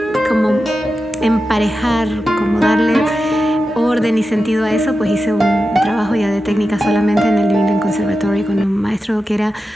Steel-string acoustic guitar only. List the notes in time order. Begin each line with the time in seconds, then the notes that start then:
Already playing: F3 D#4
0.15 A3
0.48 C4
0.66 D#4
0.85 F2 D#4
1.21 A4
1.57 D#4
1.90 F3
2.26 A3
2.61 D#4
2.95 F2 D#4
3.31 A4
3.67 D#4
4.01 F3
4.36 A3
4.70 D#4
5.05 F2 D#4
5.41 A4
5.76 D#4
6.11 F3
6.48 A3
6.84 D#4
7.18 F2 D#4
7.54 A4
7.87 D#4
8.23 F3
8.58 A3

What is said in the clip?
como emparejar, como darle orden y sentido a eso, pues hice un trabajo ya de técnica solamente en el New England Conservatory con un maestro que era